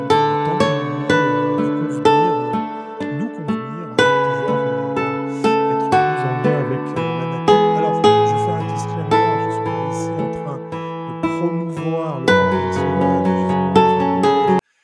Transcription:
Already playing: A3
0.10 D3 A4
0.60 A3 C#5
1.09 D4 B4
1.58 A3
2.05 D4 A4
2.53 A3
3.00 D4
3.48 A3
3.99 C#3 B4
4.48 A3
4.96 A4
5.44 A3 A4
5.92 D3 F#4
6.44 A3 B3
6.96 E3
7.48 G#3 B3 G#4
8.04 A2 G#4
8.60 E3
9.11 E4 A4
9.66 E3
10.19 A3
10.72 E3
11.23 E4
11.77 E3
12.28 F#2 B4
12.51 F#3
12.76 C#3
13.01 C#4
13.25 F#3
13.49 C#3
13.75 F#3 A4
14.00 C#4
14.23 C#3 G#4
14.48 F#3

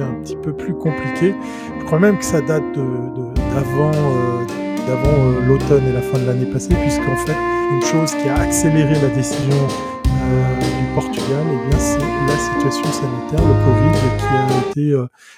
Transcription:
0.03 D#2
0.29 G4
0.58 A#3 C4 D#4
0.87 C4
1.12 A#3 C4 D#4
1.43 A#3
1.67 D#2 C4
2.23 A#3 C4 D#4
2.52 F4
2.79 A#3 C4 D#4
3.36 G1 G3 C4 D4, kick, ride
3.55 F4
3.64 G3 F4
3.92 G3 F4, cross-stick, ride
4.48 G3 D4, cross-stick, ride
4.77 A#3 D#4, ride
5.04 C2 C3, kick, ride
5.33 G3 F4
5.60 A#3 D#4 G4, cross-stick, ride
6.15 G3, cross-stick, ride
6.44 D4
6.71 A#1 A#3 D4, kick, ride
6.99 A#3 F4
7.25 A#3 F4, cross-stick, ride
7.81 A#3 D#4, cross-stick, ride
8.09 D4, ride
8.36 A#1 F3, kick, ride
8.65 A#3
8.92 A#3, snare
9.31 snare
9.49 A#3 C4, snare
9.68 snare
10.04 C2 C4 A#4 D#5 G5 C6, kick, ride
10.31 G4
10.60 C4 D#4, snare, ride
10.88 G4
11.11 G#3
11.16 A#3 C4, snare, ride
11.45 G4
11.70 A#1 A#3 D4 F5 A#5 D6, kick, ride
12.00 A#3 F4, ride
12.28 A#3, snare, ride
12.55 A#3 D4
12.83 A#3, snare, ride
13.10 A#3
13.38 G#1 G#3 D#4 F4 C5 D#6, kick, ride
13.66 G#3
13.93 G#3, snare, ride
14.21 G#3 G#4
14.48 G#3 G4, snare, ride

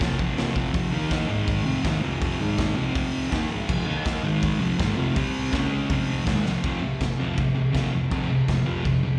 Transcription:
0.00 F2 C3 F3, kick, snare, open hi-hat
0.19 F2 C3 F3, kick
0.37 F2 C3, snare, open hi-hat
0.41 F3
0.56 C3 F3, kick
0.73 F2 C3 F3, kick, open hi-hat
0.91 D#3 A#3 D#4
1.11 kick, snare, open hi-hat
1.28 G#2 D#3 G#3
1.47 kick, open hi-hat
1.65 F2 C3 F3
1.84 G#2 D#3 G#3, kick, snare, open hi-hat
2.02 F2 C3 F3
2.22 kick, open hi-hat
2.40 G#2 D#3 G#3
2.58 kick, snare, open hi-hat
2.76 F2 C3 F3
2.95 kick, open hi-hat
3.30 D#3 A#3 D#4, kick, snare, open hi-hat
3.49 G#2 D#3 G#3
3.67 F2 C3 F3, kick, crash
3.86 D#3 A#3 D#4
4.05 kick, snare, open hi-hat
4.22 G#2 D#3 G#3
4.43 kick, open hi-hat
4.59 F2 C3 F3
4.78 G#2 D#3 G#3, kick, snare, open hi-hat
4.95 F2 C3 F3
5.15 C3 G3 C4, kick, open hi-hat
5.52 C#3 G#3 C#4, kick, snare, open hi-hat
5.89 F2 C3 F3, kick, open hi-hat
6.25 G#2 D#3 G#3, kick, snare, open hi-hat
6.44 F2 C3 F3, snare
6.63 F2 C3 F3, kick, crash
6.82 F2 C3
7.01 F2 C3, kick, snare, crash
7.19 F2 C3 F3
7.37 F2 C3, kick, crash
7.55 F2 C3
7.73 F2 C3 F3, kick, snare, crash
7.93 F2 C3
8.10 F2 C3 F3, kick, crash
8.29 F2 C3
8.48 F2 C3, kick, snare, crash
8.66 F2 C3 F3
8.85 F2 C3, kick, crash
9.03 F2 C3

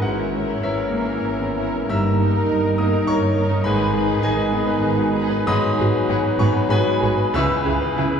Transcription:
0.00 G#1 G#2 E3 A#3 C#4 E4 F#4 A#4 C#5 F#5 A#5
0.16 A#4
0.32 C#4 E4 A#4 C#5
0.47 A#4
0.62 G#1 G#2 E3 C#4 E4 A#4 C#5 E5 A#5
0.77 A#4
0.91 A#3 E4 A#4 C#5
1.07 A#4
1.23 G#1 G#2 C#4
1.39 B3
1.56 E4 A#4 C#5
1.74 C#4
1.88 G1 G2 D#3 D#4 A#4 E5 A#5 E6
2.05 A#4
2.20 D#4 A#4
2.34 A#4
2.49 G1 G2 D#4
2.64 A#4
2.78 A#3 D#4 A#4 D#5 D#6
2.93 A#4
3.07 G1 G2 D#4 C#5 C#6
3.22 C#4
3.35 D#4 A#4
3.51 D#4
3.64 G#1 G#2 D#3 B3 D#4 G#4 B4 G#5 B5
3.80 B4
3.94 D#4 G#4 B4
4.08 B4
4.22 G#1 G#2 D#3 D#4 G#4 B4 D#5 G#5
4.37 B4
4.52 B3 D#4 G#4 B4
4.67 B4
4.82 G#1 G#2 G#4
4.97 F#4
5.14 D#4 G#4 B4
5.30 B4
5.47 G#1 G#2 F#3 D#4 F#4 G#4 B4 D#5 G#5 B5 D#6
5.63 B4
5.78 G#1 G#2 F#4 G#4 B4
5.95 B4
6.08 G#1 G#2 F#4 G#4 B4
6.23 B4
6.38 G#1 G#2 B3 F#4 G#4 B4 C#5 C#6
6.53 B4
6.69 G#1 G#2 F#4 G#4 B4 G#5 B5
6.84 F#4
7.00 G#1 G#2 F#4 G#4 B4
7.17 B4
7.34 C#2 C#3 E3 B3 C#4 E4 G#4 B4 E5 C#6 E6
7.49 B4
7.65 C#2 C#3 E4 G#4 B4
7.82 B4
7.96 C#2 C#3 E4 G#4 B4
8.11 B4

